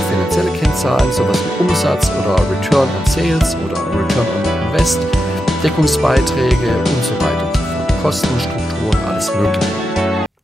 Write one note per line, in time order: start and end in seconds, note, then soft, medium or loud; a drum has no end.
0.00 0.21 F#2 loud
0.00 0.72 E3 medium
0.00 0.64 A3 medium
0.00 0.29 C#4 medium
0.00 0.67 E4 medium
0.00 0.13 F#4 medium
0.00 0.62 F#4 medium
0.00 0.65 F#4 medium
0.00 0.66 G4 medium
0.00 0.67 A4 medium
0.00 0.33 B4 loud
0.00 0.62 C#5 medium
0.00 0.67 C#5 medium
0.00 0.62 E5 medium
0.00 0.62 A5 medium
0.00 0.26 B5 medium
0.13 0.47 F#4 medium
0.30 0.55 E2 medium
0.30 0.72 C#4 medium
0.30 0.68 A4 medium
0.30 0.65 A5 medium
0.30 open hi-hat medium
0.48 1.51 F#4 medium
0.64 0.90 F#2 loud
0.64 1.09 A3 medium
0.64 0.98 A3 medium
0.64 1.09 D4 medium
0.64 1.10 F#4 medium
0.64 3.38 A4 medium
0.64 1.10 B4 medium
0.64 1.00 B4 loud
0.64 3.38 D5 medium
0.64 3.38 F#5 medium
0.64 8.88 B5 medium
0.64 0.98 B5 medium
0.64 kick loud
0.64 closed hi-hat medium
0.82 1.16 D4 medium
0.99 1.33 A3 medium
0.99 1.71 B4 loud
0.99 1.64 B5 medium
0.99 kick loud
0.99 closed hi-hat medium
1.16 1.42 F#2 loud
1.16 1.61 A3 medium
1.16 1.61 D4 medium
1.16 1.68 D4 medium
1.16 1.61 F#4 medium
1.16 1.62 B4 medium
1.34 2.02 A3 medium
1.34 snare loud
1.34 closed hi-hat medium
1.34 tambourine medium
1.51 1.84 F#4 medium
1.68 1.93 F#2 loud
1.68 2.27 A3 medium
1.68 1.90 A3 medium
1.68 2.28 D4 medium
1.68 2.19 D4 medium
1.68 1.90 D4 medium
1.68 1.90 F#4 loud
1.68 2.28 F#4 medium
1.68 1.90 A4 loud
1.68 2.28 B4 medium
1.68 2.04 D5 medium
1.68 2.03 D6 medium
1.68 closed hi-hat medium
1.86 2.88 F#4 medium
2.03 2.28 F#2 loud
2.03 2.36 A3 medium
2.03 3.03 E5 loud
2.03 3.02 E6 medium
2.03 kick medium
2.03 closed hi-hat loud
2.20 2.54 D4 medium
2.37 2.62 G2 medium
2.37 2.67 A3 medium
2.37 2.71 A3 medium
2.37 2.67 D4 medium
2.37 2.67 F#4 medium
2.37 2.67 D5 medium
2.37 kick medium
2.37 closed hi-hat medium
2.54 3.06 D4 medium
2.71 2.97 F#2 loud
2.71 3.31 A3 medium
2.71 3.40 A3 medium
2.71 3.31 D4 medium
2.71 3.31 F#4 medium
2.71 3.32 B4 medium
2.71 snare loud
2.71 closed hi-hat medium
2.71 tambourine medium
2.89 3.22 F#4 medium
3.06 3.31 D2 medium
3.06 3.57 D4 medium
3.06 kick medium
3.06 open hi-hat medium
3.23 3.48 F#4 medium
3.40 3.66 E2 loud
3.40 4.40 E3 medium
3.40 3.85 G3 medium
3.40 3.74 B3 medium
3.40 3.85 D4 medium
3.40 8.88 D4 medium
3.40 3.85 E4 medium
3.40 8.88 G4 medium
3.40 3.86 B4 medium
3.40 8.88 E5 medium
3.40 3.56 E5 loud
3.40 3.55 E6 medium
3.40 kick loud
3.40 closed hi-hat medium
3.58 3.91 D4 medium
3.75 4.08 B3 medium
3.75 4.81 C#5 loud
3.75 4.75 C#6 medium
3.75 closed hi-hat medium
3.92 4.17 E2 medium
3.92 4.37 G3 medium
3.92 4.37 D4 medium
3.92 4.43 D4 medium
3.92 4.37 E4 medium
3.92 4.37 B4 medium
4.09 4.77 B3 medium
4.09 snare loud
4.09 closed hi-hat medium
4.09 tambourine medium
4.27 4.60 G4 medium
4.44 4.69 E2 medium
4.44 5.03 G3 medium
4.44 4.66 B3 medium
4.44 5.04 D4 medium
4.44 4.94 D4 medium
4.44 4.66 E4 medium
4.44 5.04 E4 medium
4.44 4.66 G4 medium
4.44 4.66 B4 loud
4.44 5.04 C#5 medium
4.44 closed hi-hat medium
4.61 5.63 G4 medium
4.79 5.03 E2 loud
4.79 5.12 B3 medium
4.79 5.14 B4 loud
4.79 5.12 B5 medium
4.79 kick medium
4.79 closed hi-hat loud
4.96 5.29 D4 medium
5.12 5.38 F#2 medium
5.12 5.43 G3 medium
5.12 5.46 B3 medium
5.12 5.43 D4 medium
5.12 5.43 E4 medium
5.12 5.43 B4 medium
5.12 5.79 B4 loud
5.12 5.78 B5 medium
5.12 kick medium
5.12 closed hi-hat medium
5.30 5.81 D4 medium
5.47 5.72 E2 loud
5.47 6.07 G3 medium
5.47 6.15 B3 medium
5.47 6.07 D4 medium
5.47 6.07 E4 medium
5.47 6.07 B4 medium
5.47 snare loud
5.47 closed hi-hat medium
5.47 tambourine medium
5.65 5.98 G4 medium
5.82 6.07 D2 medium
5.82 6.32 D4 medium
5.82 6.19 A4 medium
5.82 6.14 A5 medium
5.82 open hi-hat medium
5.99 7.01 G4 medium
6.16 6.42 E2 loud
6.16 7.16 E3 medium
6.16 6.61 G3 medium
6.16 6.50 B3 medium
6.16 6.61 D4 medium
6.16 6.61 E4 medium
6.16 6.62 B4 medium
6.16 6.52 B4 loud
6.16 6.50 B5 medium
6.16 kick loud
6.16 closed hi-hat medium
6.34 6.67 D4 medium
6.51 6.84 B3 medium
6.51 7.22 B4 medium
6.51 7.16 B5 medium
6.51 kick loud
6.51 closed hi-hat medium
6.68 6.93 E2 loud
6.68 7.13 G3 medium
6.68 7.13 D4 medium
6.68 7.19 D4 medium
6.68 7.13 E4 medium
6.68 7.13 B4 medium
6.85 7.53 B3 medium
6.85 snare medium
6.85 closed hi-hat medium
6.85 tambourine medium
7.03 7.36 G4 medium
7.19 7.45 E2 loud
7.19 7.79 G3 medium
7.19 7.42 B3 medium
7.19 7.79 D4 medium
7.19 7.71 D4 medium
7.19 7.42 E4 medium
7.19 7.80 E4 medium
7.19 7.42 G4 medium
7.19 7.42 B4 loud
7.19 7.80 B4 medium
7.19 7.57 D5 medium
7.19 7.55 D6 medium
7.19 closed hi-hat medium
7.37 8.40 G4 medium
7.54 7.79 E2 loud
7.54 7.88 B3 medium
7.54 8.58 E5 loud
7.54 8.58 E6 medium
7.54 kick medium
7.54 closed hi-hat loud
7.72 8.05 D4 medium
7.88 8.14 F#2 medium
7.88 8.18 G3 medium
7.88 8.22 B3 medium
7.88 8.19 D4 medium
7.88 8.19 E4 medium
7.88 8.19 B4 medium
7.88 kick medium
7.88 closed hi-hat medium
8.06 8.57 D4 medium
8.23 8.48 E2 loud
8.23 8.83 G3 medium
8.23 8.99 B3 medium
8.23 8.83 D4 medium
8.23 8.83 E4 medium
8.23 8.83 B4 medium
8.23 snare loud
8.23 closed hi-hat medium
8.23 tambourine medium
8.41 8.74 G4 medium
8.58 8.83 E2 loud
8.58 8.99 D4 medium
8.58 open hi-hat medium
8.75 8.99 G4 medium
8.92 9.17 F#2 loud
8.92 10.26 E3 medium
8.92 9.37 A3 medium
8.92 9.37 E4 medium
8.92 10.26 F#4 medium
8.92 9.37 F#4 medium
8.92 10.26 C#5 medium
8.92 9.37 C#5 medium
8.92 10.26 E5 medium
8.92 9.30 E5 loud
8.92 10.26 A5 medium
8.92 9.25 E6 medium
8.92 kick loud
8.92 closed hi-hat medium
9.10 9.43 C#4 medium
9.27 9.61 A3 medium
9.27 10.26 C#5 loud
9.27 10.26 C#6 medium
9.27 closed hi-hat medium
9.43 9.69 F#2 loud
9.43 9.88 A3 medium
9.43 9.95 C#4 medium
9.43 9.89 E4 medium
9.43 9.89 F#4 medium
9.43 9.89 C#5 medium
9.61 10.26 A3 medium
9.61 snare medium
9.61 closed hi-hat medium
9.61 tambourine medium
9.79 10.13 F#4 medium
9.95 10.21 F#2 loud
9.95 10.26 A3 medium
9.95 10.26 A3 loud
9.95 10.26 C#4 medium
9.95 10.26 E4 medium
9.95 10.26 E4 loud
9.95 10.26 F#4 medium
9.95 10.26 A4 loud
9.95 10.26 C#5 medium
9.95 closed hi-hat medium
10.13 10.26 F#4 medium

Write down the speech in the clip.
finanzielle Kennzahlen, sowas wie Umsatz oder Return on Sales oder Return on Invest, Deckungsbeiträge und so weiter und so fort. Kostenstrukturen, alles Mögliche.